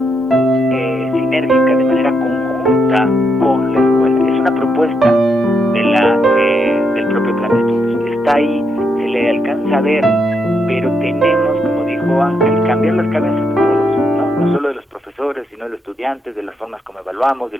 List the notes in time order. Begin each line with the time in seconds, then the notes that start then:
Already playing: D3 C4 F4 A4
0.31 C3 E5
0.72 C4
1.13 E4
1.50 C4 C5
1.91 E4
2.29 C4
2.65 C3 A4
3.05 G3
3.40 E4
3.76 C4 G4
4.19 E4
4.61 C4
5.02 A#2 D5
5.44 G3
5.85 D4
6.03 A#4
6.24 G4 C5
6.66 D4
7.07 G3
7.50 A#2 A#4
7.94 A#3
8.36 D4
8.78 G4
9.20 D4
9.65 G3
10.03 A2 E5
10.44 F3
10.84 D4
11.21 E4 C5
11.63 D4
12.02 F3
12.41 A2 A4
12.80 A3
13.20 D4
13.57 E4 G4
13.97 D4
14.37 F3